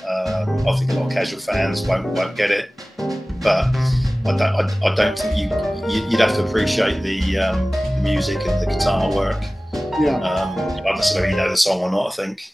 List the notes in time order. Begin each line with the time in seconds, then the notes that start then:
0.25 G#2, snare
0.47 D#3 G#3 A#3 C4 G4
0.57 C3, brush sweep, snare
0.88 D#3 G#3 A#3 C4 D#4, snare
1.08 snare
1.20 brush sweep, snare
1.51 G#2 F3 G#3 C4 D#4 G4, snare
1.72 snare
1.83 B2, brush sweep, snare
2.04 E3 G#3 C#4 D4 F#4
2.15 snare
2.35 snare
2.46 brush sweep, snare
2.78 snare
2.98 D#3 G3 A#3 C4 G4, snare
3.09 brush sweep, snare
3.29 F3
3.41 D3, snare
3.61 B2, snare
3.72 C3, brush sweep, snare
3.93 B2
4.04 A#2, snare
4.24 G2 D#3 G3 A#3 C4 G4, snare
4.36 brush sweep, snare
4.67 snare
4.99 D#2 G4 D5, brush sweep, snare
5.19 D#5, muted upright bass stroke, snare, ride
5.30 D2, hi-hat pedal
5.41 A#1
5.50 G1 D#3 G3 D4 F4 D#5, kick, snare
5.62 F2 G4 D5, brush sweep, snare
5.83 A#4
5.93 G2, snare, hi-hat pedal
6.14 F#4 C5
6.25 G#2 C3 G#3 A#3 F#4, brush sweep, snare
6.36 F#2
6.46 D#2
6.57 F#2 C3 G#3 A#3 D#4, snare, hi-hat pedal
6.78 muted upright bass stroke
6.89 D#2, brush sweep, snare
7.20 D2, snare, hi-hat pedal
7.40 snare
7.52 C#2 F4 C#5, brush sweep, snare
7.72 D#5, snare, ride
7.83 C2, hi-hat pedal
8.04 D#5, snare
8.15 G#1 F4 C#5, brush sweep, snare
8.35 C5
8.47 G1 D#5, snare, hi-hat pedal
8.67 F3 G#3 D#4 G4 F5
8.79 F1 D#5 G5, brush sweep, snare
8.99 D#5 G#5, snare
9.10 G#1, snare, hi-hat pedal
9.31 snare
9.42 E2, brush sweep, snare
9.73 C#2 E3 G#3 D4 F#4, snare, hi-hat pedal
9.92 G5 A#5, snare
10.05 D#2 D#3 G3 D4 F4, brush sweep, snare
10.26 A#5
10.36 F2 G#5, snare, hi-hat pedal
10.56 D#3 A#3 C4 F4 D#5 G5, snare
10.68 D#2, brush sweep, snare
10.89 F5
10.99 G2 D#5, snare, hi-hat pedal
11.19 D5, kick
11.30 F2 G#4 C5, brush sweep, snare